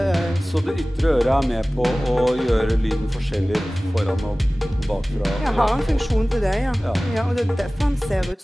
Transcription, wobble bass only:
0, 0, Header, 1, 2, 480
1, 0, Start_track
1, 0, Tempo, 425532
1, 1121, Time_signature, 4, 2, 24, 8
1, 9389, End_track
2, 0, Start_track
2, 0, Title_t, "Wobble bass"
2, 0, Program_c, 0, 39
2, 0, Note_on_c, 0, 42, 98
2, 864, Note_off_c, 0, 42, 0
2, 882, Note_on_c, 0, 30, 95
2, 1824, Note_off_c, 0, 30, 0
2, 1842, Note_on_c, 0, 30, 92
2, 2544, Note_off_c, 0, 30, 0
2, 2802, Note_on_c, 0, 28, 96
2, 3024, Note_off_c, 0, 28, 0
2, 3042, Note_on_c, 0, 30, 101
2, 3744, Note_off_c, 0, 30, 0
2, 3762, Note_on_c, 0, 42, 97
2, 4704, Note_off_c, 0, 42, 0
2, 4722, Note_on_c, 0, 30, 92
2, 5664, Note_off_c, 0, 30, 0
2, 5682, Note_on_c, 0, 30, 98
2, 6864, Note_off_c, 0, 30, 0
2, 6881, Note_on_c, 0, 30, 102
2, 7584, Note_off_c, 0, 30, 0
2, 7601, Note_on_c, 0, 42, 96
2, 8543, Note_off_c, 0, 42, 0
2, 8561, Note_on_c, 0, 30, 90
2, 9389, Note_off_c, 0, 30, 0
2, 9389, End_track
0, 0, End_of_file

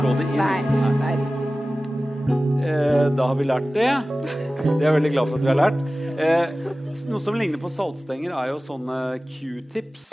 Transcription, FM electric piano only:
0, 0, Header, 1, 2, 480
1, 0, Start_track
1, 0, Key_signature, 4, "minor"
1, 0, Tempo, 789474
1, 1392, Time_signature, 4, 2, 24, 8
1, 6106, End_track
2, 0, Start_track
2, 0, Title_t, "FM electric piano"
2, 0, Program_c, 0, 5
2, 0, Control_c, 0, 64, 127
2, 0, Note_on_c, 0, 49, 79
2, 0, Note_on_c, 0, 57, 76
2, 0, Note_on_c, 0, 59, 75
2, 0, Note_on_c, 0, 67, 69
2, 0, Note_on_c, 0, 68, 88
2, 382, Note_off_c, 0, 49, 0
2, 387, Note_off_c, 0, 57, 0
2, 391, Note_off_c, 0, 59, 0
2, 416, Note_off_c, 0, 68, 0
2, 418, Note_on_c, 0, 49, 87
2, 428, Note_on_c, 0, 57, 77
2, 438, Note_on_c, 0, 59, 75
2, 447, Note_on_c, 0, 68, 93
2, 1315, Note_off_c, 0, 49, 0
2, 1319, Note_off_c, 0, 57, 0
2, 1324, Note_off_c, 0, 59, 0
2, 1329, Note_off_c, 0, 68, 0
2, 1379, Note_on_c, 0, 49, 85
2, 1389, Note_on_c, 0, 59, 74
2, 1398, Note_on_c, 0, 66, 76
2, 1399, Control_c, 0, 64, 0
2, 1400, Note_off_c, 0, 67, 0
2, 1407, Note_on_c, 0, 68, 90
2, 1507, Control_c, 0, 64, 127
2, 1728, Note_off_c, 0, 49, 0
2, 1733, Note_off_c, 0, 59, 0
2, 1738, Note_off_c, 0, 66, 0
2, 1742, Note_off_c, 0, 68, 0
2, 1758, Note_on_c, 0, 49, 76
2, 1768, Note_on_c, 0, 59, 75
2, 1777, Note_on_c, 0, 66, 74
2, 1787, Note_on_c, 0, 68, 90
2, 2301, Note_off_c, 0, 49, 0
2, 2306, Note_off_c, 0, 59, 0
2, 2311, Note_off_c, 0, 66, 0
2, 2316, Note_off_c, 0, 68, 0
2, 2353, Note_on_c, 0, 76, 59
2, 2485, Note_off_c, 0, 76, 0
2, 2494, Note_on_c, 0, 73, 66
2, 2588, Note_off_c, 0, 73, 0
2, 2593, Note_on_c, 0, 71, 62
2, 2725, Note_off_c, 0, 71, 0
2, 2732, Note_on_c, 0, 68, 63
2, 2819, Note_on_c, 0, 51, 85
2, 2829, Note_on_c, 0, 61, 77
2, 2838, Note_on_c, 0, 67, 78
2, 2839, Control_c, 0, 64, 0
2, 2847, Note_on_c, 0, 71, 94
2, 2933, Control_c, 0, 64, 127
2, 2960, Note_off_c, 0, 68, 0
2, 3257, Note_on_c, 0, 49, 73
2, 3270, Note_off_c, 0, 51, 0
2, 3275, Note_off_c, 0, 61, 0
2, 3279, Note_off_c, 0, 67, 0
2, 3284, Note_off_c, 0, 71, 0
2, 3294, Note_on_c, 0, 61, 64
2, 3321, Control_c, 0, 64, 0
2, 3332, Note_on_c, 0, 64, 65
2, 3369, Note_on_c, 0, 71, 80
2, 3415, Control_c, 0, 64, 127
2, 5136, Note_off_c, 0, 49, 0
2, 5174, Note_off_c, 0, 61, 0
2, 5212, Note_off_c, 0, 64, 0
2, 5249, Note_off_c, 0, 71, 0
2, 6106, End_track
0, 0, End_of_file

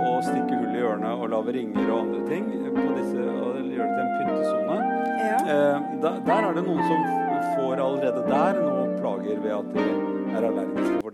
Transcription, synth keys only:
0, 0, Header, 1, 2, 480
1, 0, Start_track
1, 0, Tempo, 1000000
1, 127, Time_signature, 4, 2, 24, 8
1, 5283, End_track
2, 0, Start_track
2, 0, Title_t, "Synth keys"
2, 0, Program_c, 0, 88
2, 0, Control_c, 0, 64, 127
2, 0, Note_on_c, 0, 52, 66
2, 0, Note_on_c, 0, 53, 79
2, 0, Note_on_c, 0, 60, 70
2, 0, Note_on_c, 0, 62, 72
2, 0, Note_on_c, 0, 64, 71
2, 0, Note_on_c, 0, 69, 83
2, 120, Note_on_c, 0, 54, 77
2, 124, Note_on_c, 0, 59, 70
2, 127, Note_on_c, 0, 61, 72
2, 131, Note_off_c, 0, 62, 0
2, 131, Note_on_c, 0, 62, 70
2, 133, Control_c, 0, 64, 0
2, 134, Note_off_c, 0, 64, 0
2, 134, Note_off_c, 0, 69, 0
2, 134, Note_on_c, 0, 69, 86
2, 135, Note_off_c, 0, 53, 0
2, 136, Note_off_c, 0, 52, 0
2, 137, Note_off_c, 0, 60, 0
2, 211, Control_c, 0, 64, 127
2, 842, Note_on_c, 0, 56, 99
2, 843, Note_off_c, 0, 61, 0
2, 844, Note_off_c, 0, 54, 0
2, 845, Note_on_c, 0, 60, 91
2, 846, Note_off_c, 0, 59, 0
2, 849, Note_off_c, 0, 62, 0
2, 849, Note_on_c, 0, 61, 86
2, 851, Note_off_c, 0, 69, 0
2, 852, Control_c, 0, 64, 0
2, 853, Note_on_c, 0, 65, 81
2, 856, Note_on_c, 0, 70, 101
2, 940, Control_c, 0, 64, 127
2, 1229, Note_off_c, 0, 56, 0
2, 1230, Note_off_c, 0, 60, 0
2, 1232, Note_off_c, 0, 61, 0
2, 1234, Note_off_c, 0, 65, 0
2, 1236, Note_off_c, 0, 70, 0
2, 1322, Note_on_c, 0, 56, 91
2, 1325, Note_on_c, 0, 60, 87
2, 1328, Note_on_c, 0, 61, 81
2, 1332, Note_on_c, 0, 65, 82
2, 1336, Note_on_c, 0, 70, 98
2, 1892, Note_off_c, 0, 56, 0
2, 1894, Note_off_c, 0, 60, 0
2, 1896, Note_off_c, 0, 61, 0
2, 1897, Note_off_c, 0, 65, 0
2, 1899, Note_off_c, 0, 70, 0
2, 2040, Note_on_c, 0, 55, 76
2, 2044, Note_on_c, 0, 60, 72
2, 2047, Note_on_c, 0, 58, 67
2, 2051, Note_on_c, 0, 63, 67
2, 2053, Control_c, 0, 64, 0
2, 2055, Note_on_c, 0, 70, 88
2, 2127, Control_c, 0, 64, 127
2, 2801, Note_off_c, 0, 55, 0
2, 2803, Note_off_c, 0, 60, 0
2, 2805, Note_off_c, 0, 58, 0
2, 2806, Note_off_c, 0, 63, 0
2, 2808, Note_off_c, 0, 70, 0
2, 3001, Note_on_c, 0, 53, 78
2, 3005, Note_on_c, 0, 60, 75
2, 3009, Note_on_c, 0, 62, 72
2, 3012, Note_on_c, 0, 64, 73
2, 3014, Control_c, 0, 64, 0
2, 3015, Note_on_c, 0, 69, 85
2, 3102, Control_c, 0, 64, 127
2, 3196, Note_off_c, 0, 53, 0
2, 3198, Note_off_c, 0, 60, 0
2, 3200, Note_off_c, 0, 62, 0
2, 3201, Note_off_c, 0, 64, 0
2, 3203, Note_off_c, 0, 69, 0
2, 3242, Note_on_c, 0, 53, 73
2, 3246, Note_on_c, 0, 60, 69
2, 3249, Note_on_c, 0, 62, 73
2, 3253, Note_on_c, 0, 64, 67
2, 3256, Note_on_c, 0, 68, 69
2, 3283, Note_off_c, 0, 68, 0
2, 3288, Note_on_c, 0, 69, 89
2, 3813, Note_off_c, 0, 53, 0
2, 3815, Note_off_c, 0, 60, 0
2, 3816, Note_off_c, 0, 62, 0
2, 3818, Note_off_c, 0, 64, 0
2, 3835, Note_off_c, 0, 69, 0
2, 3963, Note_on_c, 0, 54, 79
2, 3966, Note_on_c, 0, 59, 66
2, 3970, Note_on_c, 0, 57, 68
2, 3973, Note_on_c, 0, 62, 72
2, 3974, Control_c, 0, 64, 0
2, 3977, Note_on_c, 0, 68, 69
2, 4003, Note_off_c, 0, 68, 0
2, 4008, Note_on_c, 0, 69, 85
2, 4070, Control_c, 0, 64, 127
2, 4682, Note_on_c, 0, 55, 92
2, 4683, Note_off_c, 0, 62, 0
2, 4685, Note_off_c, 0, 54, 0
2, 4686, Note_on_c, 0, 60, 82
2, 4687, Note_off_c, 0, 59, 0
2, 4689, Note_off_c, 0, 57, 0
2, 4689, Note_on_c, 0, 62, 82
2, 4693, Control_c, 0, 64, 0
2, 4693, Note_on_c, 0, 63, 85
2, 4696, Note_on_c, 0, 70, 103
2, 4708, Note_off_c, 0, 69, 0
2, 4788, Control_c, 0, 64, 127
2, 5069, Note_off_c, 0, 55, 0
2, 5071, Note_off_c, 0, 60, 0
2, 5072, Note_off_c, 0, 62, 0
2, 5074, Note_off_c, 0, 63, 0
2, 5076, Note_off_c, 0, 70, 0
2, 5163, Note_on_c, 0, 55, 92
2, 5167, Note_on_c, 0, 60, 81
2, 5170, Note_on_c, 0, 62, 81
2, 5174, Note_on_c, 0, 63, 84
2, 5177, Note_on_c, 0, 64, 84
2, 5203, Note_off_c, 0, 64, 0
2, 5208, Note_on_c, 0, 65, 94
2, 5283, Note_off_c, 0, 55, 0
2, 5283, Note_off_c, 0, 60, 0
2, 5283, Note_off_c, 0, 62, 0
2, 5283, Note_off_c, 0, 63, 0
2, 5283, Note_off_c, 0, 65, 0
2, 5283, End_track
0, 0, End_of_file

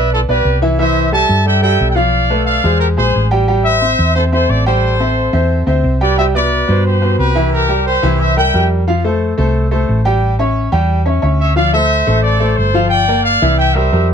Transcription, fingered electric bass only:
0, 0, Header, 1, 2, 480
1, 0, Start_track
1, 0, Tempo, 336700
1, 1123, Time_signature, 4, 2, 24, 8
1, 20144, End_track
2, 0, Start_track
2, 0, Title_t, "Fingered electric bass"
2, 0, Program_c, 0, 33
2, 0, Note_on_c, 0, 35, 102
2, 370, Note_off_c, 0, 35, 0
2, 404, Note_on_c, 0, 35, 72
2, 626, Note_off_c, 0, 35, 0
2, 637, Note_on_c, 0, 36, 88
2, 1760, Note_off_c, 0, 36, 0
2, 1840, Note_on_c, 0, 43, 101
2, 2511, Note_off_c, 0, 43, 0
2, 2569, Note_on_c, 0, 35, 99
2, 3686, Note_off_c, 0, 35, 0
2, 3761, Note_on_c, 0, 40, 97
2, 4209, Note_off_c, 0, 40, 0
2, 4245, Note_on_c, 0, 34, 71
2, 4468, Note_off_c, 0, 34, 0
2, 4496, Note_on_c, 0, 33, 92
2, 5610, Note_off_c, 0, 33, 0
2, 5683, Note_on_c, 0, 40, 99
2, 6354, Note_off_c, 0, 40, 0
2, 6399, Note_on_c, 0, 33, 90
2, 7522, Note_off_c, 0, 33, 0
2, 7599, Note_on_c, 0, 40, 93
2, 8049, Note_off_c, 0, 40, 0
2, 8077, Note_on_c, 0, 38, 77
2, 8304, Note_off_c, 0, 38, 0
2, 8323, Note_on_c, 0, 36, 93
2, 9444, Note_off_c, 0, 36, 0
2, 9531, Note_on_c, 0, 43, 100
2, 10199, Note_off_c, 0, 43, 0
2, 10244, Note_on_c, 0, 36, 96
2, 11365, Note_off_c, 0, 36, 0
2, 11445, Note_on_c, 0, 36, 99
2, 12116, Note_off_c, 0, 36, 0
2, 12174, Note_on_c, 0, 41, 88
2, 13290, Note_off_c, 0, 41, 0
2, 13374, Note_on_c, 0, 36, 104
2, 14041, Note_off_c, 0, 36, 0
2, 14093, Note_on_c, 0, 33, 92
2, 15210, Note_off_c, 0, 33, 0
2, 15287, Note_on_c, 0, 40, 102
2, 15957, Note_off_c, 0, 40, 0
2, 16004, Note_on_c, 0, 38, 92
2, 17125, Note_off_c, 0, 38, 0
2, 17209, Note_on_c, 0, 33, 102
2, 17878, Note_off_c, 0, 33, 0
2, 17936, Note_on_c, 0, 31, 90
2, 19050, Note_off_c, 0, 31, 0
2, 19131, Note_on_c, 0, 36, 99
2, 19798, Note_off_c, 0, 36, 0
2, 19851, Note_on_c, 0, 41, 94
2, 20144, Note_off_c, 0, 41, 0
2, 20144, End_track
0, 0, End_of_file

